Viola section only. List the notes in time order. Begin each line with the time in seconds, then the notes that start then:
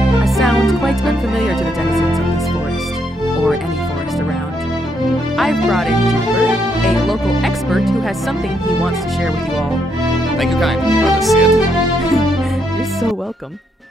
Already playing: C5
0.12 A#4
0.34 G4
0.70 F4
0.81 E4
1.03 D4
1.27 C4
1.64 E4
1.74 E4
2.23 F4
3.17 A4
3.50 G4
3.61 F4
3.96 E4
4.06 D4
4.28 C4
4.51 E4
4.85 D4
4.96 C4
5.18 D4
5.40 E4
5.63 F4
5.85 G4
6.17 F4
6.28 A4
6.50 G4
6.73 E4
6.96 D4
7.19 D4
7.66 C4
8.23 E4
8.34 F4
8.46 G4
8.57 A4
8.92 G4
9.03 F4
9.37 E4
9.49 D4
9.71 C4
9.94 E4
10.27 D4
10.38 C4
10.82 E4
11.05 G4
11.27 A4
11.59 G4
11.71 F4
12.03 E4
12.14 D4
12.37 C4
12.60 E4
13.07 D4